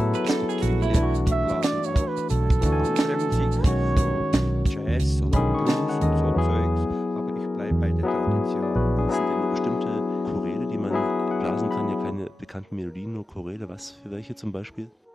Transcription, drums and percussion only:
0.14 shaker soft
0.27 finger snap medium
0.27 snare loud
0.27 closed hi-hat medium
0.27 shaker medium
0.50 shaker soft
0.62 closed hi-hat medium
0.82 shaker soft
0.94 kick loud
0.94 closed hi-hat medium
0.94 shaker medium
1.15 shaker soft
1.27 kick medium
1.27 closed hi-hat medium
1.49 shaker soft
1.63 finger snap medium
1.63 snare loud
1.63 closed hi-hat medium
1.63 shaker medium
1.84 shaker soft
1.96 kick medium
1.96 closed hi-hat medium
2.17 shaker soft
2.29 closed hi-hat medium
2.29 shaker medium
2.50 kick medium
2.50 shaker soft
2.62 kick medium
2.62 closed hi-hat medium
2.62 shaker soft
2.85 shaker soft
2.96 finger snap medium
2.96 snare loud
2.96 closed hi-hat medium
2.96 shaker medium
3.20 shaker soft
3.32 closed hi-hat medium
3.52 shaker soft
3.64 kick loud
3.64 closed hi-hat medium
3.97 kick medium
3.97 closed hi-hat medium
4.33 snare loud
4.33 closed hi-hat medium
4.65 kick medium
4.65 closed hi-hat medium
5.00 closed hi-hat medium
5.33 kick medium
5.33 closed hi-hat medium
5.66 snare loud
5.66 closed hi-hat medium
6.01 closed hi-hat medium

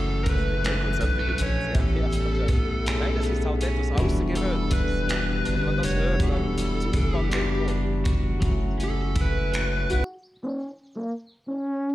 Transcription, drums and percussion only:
0.26 kick medium
0.26 closed hi-hat medium
0.64 finger snap medium
0.64 closed hi-hat medium
1.01 closed hi-hat soft
1.38 closed hi-hat medium
1.75 kick loud
1.75 closed hi-hat medium
2.12 closed hi-hat soft
2.48 kick medium
2.48 closed hi-hat medium
2.86 finger snap medium
2.86 closed hi-hat medium
3.23 closed hi-hat soft
3.61 closed hi-hat medium
3.98 kick loud
3.98 closed hi-hat medium
4.35 closed hi-hat medium
4.71 kick medium
4.71 closed hi-hat medium
5.09 finger snap medium
5.09 closed hi-hat medium
5.45 closed hi-hat soft
5.83 closed hi-hat medium
6.20 kick medium
6.20 closed hi-hat medium
6.58 closed hi-hat medium
6.93 kick medium
6.93 closed hi-hat medium
7.31 finger snap medium
7.31 closed hi-hat medium
7.68 closed hi-hat soft
8.05 kick medium
8.05 closed hi-hat medium
8.42 kick medium
8.42 closed hi-hat medium
8.80 closed hi-hat soft
9.16 kick medium
9.16 closed hi-hat medium
9.54 finger snap medium
9.54 closed hi-hat medium
9.90 closed hi-hat soft

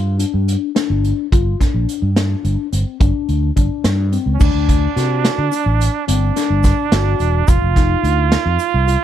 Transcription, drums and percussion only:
0.19 closed hi-hat medium
0.48 closed hi-hat medium
0.76 snare loud
0.76 closed hi-hat medium
1.04 closed hi-hat medium
1.32 kick loud
1.32 closed hi-hat medium
1.61 kick medium
1.61 snare soft
1.61 closed hi-hat medium
1.89 closed hi-hat medium
2.16 snare loud
2.16 closed hi-hat medium
2.45 closed hi-hat medium
2.73 closed hi-hat medium
3.01 kick loud
3.01 closed hi-hat medium
3.29 closed hi-hat soft
3.57 kick medium
3.57 closed hi-hat medium
3.84 snare loud
3.84 closed hi-hat medium
4.13 closed hi-hat medium
4.40 kick loud
4.40 crash medium
4.40 shaker medium
4.69 kick medium
4.69 closed hi-hat medium
4.97 snare soft
4.97 closed hi-hat medium
5.25 snare loud
5.25 closed hi-hat medium
5.52 closed hi-hat medium
5.52 shaker medium
5.80 closed hi-hat medium
5.80 shaker soft
6.08 closed hi-hat medium
6.36 snare soft
6.36 closed hi-hat medium
6.63 kick medium
6.63 snare soft
6.63 closed hi-hat medium
6.63 shaker medium
6.92 snare loud
6.92 closed hi-hat medium
7.19 closed hi-hat medium
7.19 shaker soft
7.48 kick loud
7.48 closed hi-hat medium
7.48 shaker medium
7.76 kick medium
7.76 snare soft
7.76 closed hi-hat medium
8.04 closed hi-hat medium
8.32 snare loud
8.32 closed hi-hat medium
8.59 closed hi-hat medium
8.59 shaker medium
8.87 closed hi-hat medium
8.87 shaker soft

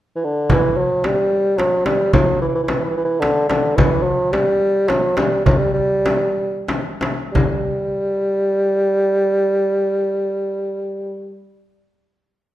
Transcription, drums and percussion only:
0.50 darbuka dum medium
0.50 frame drum medium
0.63 darbuka ka soft
0.77 darbuka ka soft
1.04 darbuka tek medium
1.04 frame drum medium
1.58 darbuka tek medium
1.58 frame drum soft
1.86 darbuka tek medium
1.86 frame drum medium
2.13 darbuka dum medium
2.13 frame drum medium
2.28 darbuka ka soft
2.68 darbuka tek medium
2.68 frame drum medium
3.22 darbuka tek medium
3.22 frame drum medium
3.50 darbuka tek medium
3.50 frame drum medium
3.78 darbuka dum medium
3.78 frame drum medium
3.92 darbuka ka soft
4.07 darbuka ka soft
4.33 darbuka tek medium
4.33 frame drum medium
4.88 darbuka tek medium
4.88 frame drum medium
5.17 darbuka tek medium
5.17 frame drum medium
5.46 darbuka dum medium
5.46 frame drum medium
5.61 darbuka ka soft
5.77 darbuka ka soft
6.06 darbuka tek medium
6.06 frame drum medium
6.38 darbuka ka soft
6.68 darbuka tek medium
6.68 frame drum medium
7.01 darbuka tek medium
7.01 frame drum medium
7.35 darbuka dum medium
7.35 frame drum medium

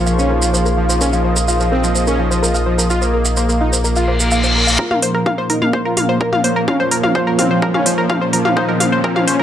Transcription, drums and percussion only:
0.07 maracas medium
0.19 maracas soft
0.42 maracas medium
0.54 maracas soft
0.66 maracas soft
0.90 maracas medium
1.01 maracas medium
1.13 maracas soft
1.36 maracas medium
1.48 maracas medium
1.60 maracas soft
1.84 maracas medium
1.95 maracas medium
2.07 maracas soft
2.31 maracas medium
2.44 maracas medium
2.55 maracas soft
2.79 maracas medium
2.90 maracas medium
3.02 maracas soft
3.25 maracas medium
3.37 maracas medium
3.49 maracas soft
3.73 maracas medium
3.85 maracas medium
3.96 maracas soft
4.20 maracas medium
4.31 maracas medium
4.44 maracas soft
4.68 maracas medium
4.79 kick loud
4.91 mid tom medium
5.02 open hi-hat loud
5.26 kick loud
5.26 mid tom medium
5.50 open hi-hat medium
5.62 mid tom medium
5.73 kick loud
5.97 open hi-hat loud
5.97 mid tom loud
6.21 kick loud
6.33 mid tom medium
6.44 open hi-hat medium
6.68 kick loud
6.68 mid tom loud
6.91 open hi-hat loud
7.03 mid tom medium
7.15 kick loud
7.39 open hi-hat medium
7.39 mid tom loud
7.62 kick loud
7.74 mid tom medium
7.86 open hi-hat loud
8.10 kick loud
8.10 mid tom medium
8.33 open hi-hat medium
8.45 mid tom loud
8.57 kick loud
8.80 open hi-hat loud
8.80 mid tom medium
9.04 kick loud
9.16 mid tom medium
9.28 open hi-hat loud

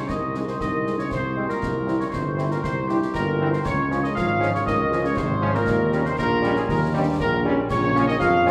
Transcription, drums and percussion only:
0.09 concert bass drum medium
0.09 snare medium
0.35 snare medium
0.48 snare medium
0.61 concert bass drum medium
0.61 snare medium
0.87 snare medium
0.99 snare medium
1.12 concert bass drum medium
1.12 snare medium
1.50 snare medium
1.63 concert bass drum medium
1.63 snare medium
1.88 snare medium
2.00 snare medium
2.13 concert bass drum medium
2.13 snare medium
2.38 snare medium
2.51 snare medium
2.64 concert bass drum medium
2.64 snare medium
2.89 snare medium
3.02 snare medium
3.15 concert bass drum medium
3.15 snare medium
3.53 snare medium
3.65 concert bass drum loud
3.65 snare medium
3.65 crash soft
3.91 snare medium
4.04 snare medium
4.17 concert bass drum medium
4.17 snare medium
4.43 snare medium
4.55 snare medium
4.67 concert bass drum medium
4.67 snare medium
4.92 snare medium
5.04 snare medium
5.17 concert bass drum medium
5.17 snare medium
5.55 snare medium
5.67 concert bass drum medium
5.67 snare medium
5.92 snare medium
6.05 snare medium
6.18 concert bass drum medium
6.18 snare medium
6.44 snare medium
6.56 snare medium
6.69 concert bass drum loud
6.69 snare medium
7.20 concert bass drum medium
7.20 snare medium
7.71 concert bass drum loud
7.71 snare medium
7.71 crash medium
7.96 snare medium
8.08 snare medium
8.21 concert bass drum medium
8.21 snare medium
8.47 snare medium

